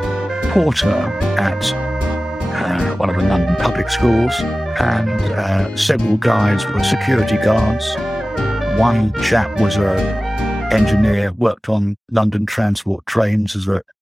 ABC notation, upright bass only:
X:1
M:4/4
L:1/8
Q:"Swing" 1/4=151
K:Cm
V:1 name="Upright bass" clef=bass
G,,2 E,,2 F,,2 G,,2 | C,,2 E,,2 F,,2 G,,2 | C,,2 B,,,2 D,,2 E,,2 | F,,2 G,,2 A,,2 B,,2 |
C,2 G,,2 E,,2 D,,2 | G,,,2 A,,,2 C,,2 D,,2 | E,,2 A,,,2 B,,,2 C,,2 |]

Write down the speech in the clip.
porter at uh, one of the London public schools, and uh, several guys were security guards. One chap was a engineer, worked on London transport trains as an